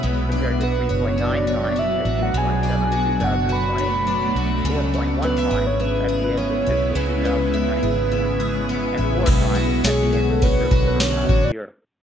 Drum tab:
CC |--------|--------|--------|--------|
RD |--------|--------|--------|--------|
TB |--------|--------|--------|--------|
SD |--------|--------|--------|--------|
BD |--------|--------|--------|--------|

CC |x-------|
RD |x-x-x-x-|
TB |--x---x-|
SD |--o---o-|
BD |o---oo-o|